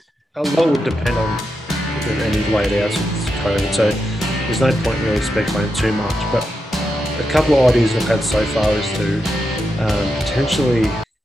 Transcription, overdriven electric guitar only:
1.06 A2 E3 A3
1.38 muted overdriven electric guitar stroke
1.69 D3 A3 D4
2.32 C3 G3 C4
2.63 A3 E4 A4
2.96 A2 E3
3.27 D3 A3 D4
3.59 G3 D4 G4
3.90 A2 E3
4.21 C3 G3 C4
4.52 A2 E3
4.84 D3 A3 D4
5.15 C3 G3 C4
5.46 A2 E3
5.77 A2 E3 A3
6.09 A2 E3 A3
6.41 muted overdriven electric guitar stroke
6.72 D3 A3 D4
7.35 C3 G3 C4
7.67 A3 E4 A4
7.99 A2 E3
8.31 D3 A3 D4
8.62 G3 D4 G4
8.94 A2 E3
9.25 C3 G3 C4
9.57 A2 E3
9.88 D3 A3 D4
10.20 C3 G3 C4
10.52 A2 E3
10.82 A2 E3 A3

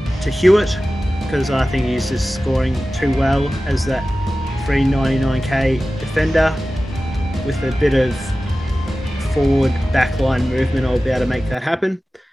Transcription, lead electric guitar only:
0.06 D#5
0.83 G5
1.04 G5
1.44 F5
1.81 D#5
2.01 C5
2.75 D#5
2.95 F5
3.16 G5
3.92 A#5
4.11 A#5
4.48 G#5
4.87 G5
5.05 D#5
5.80 C5
6.00 D5
6.17 D#5
6.72 D5
6.93 G5
7.14 G5
7.34 D#5
7.53 F5
7.71 G5
8.47 C6
8.65 C6
8.85 C5
9.05 D5
9.22 D#5
9.43 G5
9.80 D#5
10.19 D5
10.55 C5

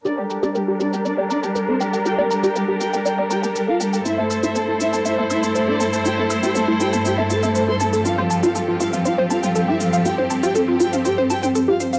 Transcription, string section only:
0.05 G3 D4 A4 A#4
4.05 G2 A3 E4 C5
8.05 F3 C4 G4

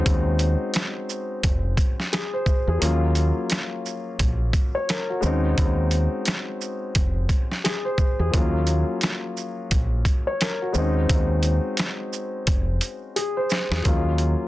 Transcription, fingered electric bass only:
0.06 D#2
1.44 F1
2.68 E2
2.82 D#2
4.20 A#1
5.23 D#2
5.58 D#2
6.96 F1
8.19 E2
8.34 D#2
9.72 A#1
10.75 D#2
11.10 D#2
12.48 F1
13.71 E2
13.85 D#2

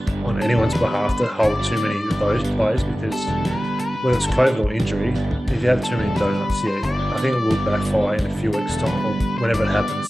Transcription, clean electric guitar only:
0.06 G2 D3 G3 B3 D4
0.58 G3 B3 D4
0.74 G2 D3 G3 B3 D4
1.26 muted clean electric guitar stroke
1.59 G3 B3 D4
1.76 D3 G3 B3 D4
1.93 muted clean electric guitar stroke
2.10 G2 D3 G3 B3 D4
2.43 D3 G3 B3 D4
2.60 G3 B3 D4
2.76 G2 D3 G3 B3 D4
3.27 G3 B3 D4
3.44 G2 D3 G3 B3 D4
3.95 muted clean electric guitar stroke
4.29 G3 B3 D4
4.45 D3 G3 B3 D4
4.62 muted clean electric guitar stroke
4.79 G2 D3 G3 B3 D4
5.14 D3 G3 B3 D4
5.30 G3 B3 D4
5.47 G2 D3 G3 B3 D4
5.98 G3 B3 D4
6.14 G2 D3 G3 B3 D4
6.66 muted clean electric guitar stroke
6.99 G3 B3 D4
7.17 D3 G3 B3 D4
7.34 muted clean electric guitar stroke
7.50 G2 D3 G3 B3 D4
7.85 D3 G3 B3 D4
8.01 G3 B3 D4
8.18 G2 D3 G3 B3 D4
8.69 G3 B3 D4
8.86 G2 D3 G3 B3 D4
9.37 muted clean electric guitar stroke
9.71 G3 B3 D4
9.88 D3 G3 B3 D4

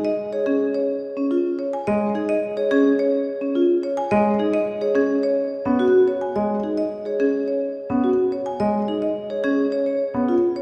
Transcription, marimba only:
0.05 D#5
0.33 C#5
0.46 G#4
0.75 C#5
1.59 C#5
1.73 G#5
1.87 D#5
2.15 G#4
2.29 D#5
2.57 C#5
2.71 G#4
2.99 C#5
3.83 C#5
3.97 G#5
4.11 D#5
4.40 G#4
4.54 D#5
4.82 C#5
4.95 G#4
5.23 C#5
6.08 C#5
6.21 G#5
6.36 D#5
6.64 G#4
6.77 D#5
7.06 C#5
7.20 G#4
7.48 C#5
8.32 C#5
8.46 G#5
8.60 D#5
8.88 G#4
9.02 D#5
9.30 C#5
9.44 G#4
9.72 C#5
10.56 C#5

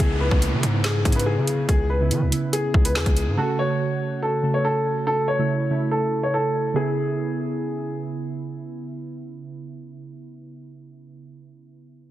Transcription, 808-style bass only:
0.00 C#2
0.31 C#2
0.53 C#3
0.63 G#2
1.05 G#2
1.37 C#3
1.69 C#2
2.11 E3
2.22 C#2
2.74 C#2
2.95 E2
3.06 C#2
3.27 G#2

